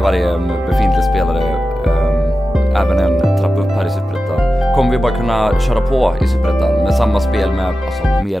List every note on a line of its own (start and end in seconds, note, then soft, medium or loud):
0.00 0.68 C2 loud
0.00 0.70 E3 medium
0.00 0.70 C4 medium
0.00 6.17 G4 medium
0.00 0.48 C5 medium
0.00 0.96 D5 medium
0.00 1.75 E5 medium
0.49 1.46 C5 medium
0.72 1.82 G1 loud
0.72 2.53 B2 medium
0.72 2.53 A3 medium
0.72 0.94 G5 medium
0.95 2.50 G5 medium
1.40 2.61 B4 medium
1.86 2.52 G1 loud
1.86 2.77 D5 medium
2.55 3.21 C2 loud
2.55 4.36 E3 medium
2.55 4.36 C4 medium
2.55 4.15 C5 medium
2.78 4.62 D5 medium
3.23 4.34 G2 loud
3.23 3.69 E5 medium
3.69 4.44 E5 medium
4.15 5.13 C5 medium
4.38 5.31 F1 loud
4.38 6.19 F3 medium
4.38 6.19 A3 medium
4.38 6.04 F5 medium
4.61 6.16 G5 medium
5.07 5.59 B4 medium
5.30 5.51 E1 loud
5.52 6.18 F1 loud
5.52 6.21 C5 medium
6.21 6.87 C2 loud
6.21 8.03 E3 medium
6.21 8.03 C4 medium
6.21 8.24 G4 medium
6.21 7.81 C5 medium
6.44 8.24 D5 medium
6.90 8.00 C2 loud
6.90 7.35 E5 medium
7.36 8.24 E5 medium
7.82 8.24 C5 medium
8.04 8.24 G1 loud
8.04 8.24 B2 medium
8.04 8.24 A3 medium
8.04 8.24 G5 medium